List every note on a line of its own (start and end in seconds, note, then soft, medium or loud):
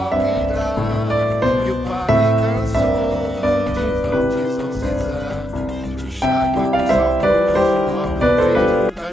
0.00 0.11 F#5 medium
0.12 0.64 G2 medium
0.12 2.04 C4 soft
0.12 1.09 E5 medium
0.77 1.30 A2 medium
1.10 1.43 D5 medium
1.42 1.95 B2 medium
1.42 2.08 C5 medium
2.09 2.62 A2 medium
2.09 2.71 C4 soft
2.09 2.73 E5 loud
2.74 3.29 G2 medium
2.74 3.39 C4 soft
2.74 3.42 E5 medium
3.43 3.98 G2 medium
3.43 4.08 B3 soft
3.43 3.77 D5 medium
3.77 4.11 B4 medium
4.12 4.62 C3 soft
4.12 4.69 E4 soft
4.12 4.69 G4 soft
4.12 4.83 B4 medium
4.82 5.32 G2 soft
4.82 5.53 C5 soft
5.53 6.01 C2 soft
6.22 6.55 C3 medium
6.22 6.70 E5 medium
6.22 6.72 G5 medium
6.55 6.86 G3 soft
6.55 6.86 E4 soft
6.55 6.86 G4 soft
6.73 6.89 D5 medium
6.73 6.89 F5 medium
6.89 7.19 G3 soft
6.89 7.20 E4 soft
6.89 7.20 G4 soft
6.89 7.21 C5 medium
6.89 7.22 E5 medium
7.23 7.53 G3 soft
7.23 7.53 E4 soft
7.23 7.53 G4 soft
7.23 7.54 B4 medium
7.23 7.56 D5 medium
7.55 7.86 G3 soft
7.55 7.86 E4 soft
7.55 7.88 G4 medium
7.55 8.22 C5 medium
7.89 8.19 G3 soft
7.89 8.19 E4 soft
7.89 8.19 G4 soft
8.21 8.54 B2 medium
8.21 8.38 B4 medium
8.21 8.38 D5 medium
8.38 8.55 A4 medium
8.38 8.55 C5 medium
8.55 8.85 G3 soft
8.55 8.86 D4 soft
8.55 8.86 F4 soft
8.55 8.87 G4 medium
8.55 8.89 B4 medium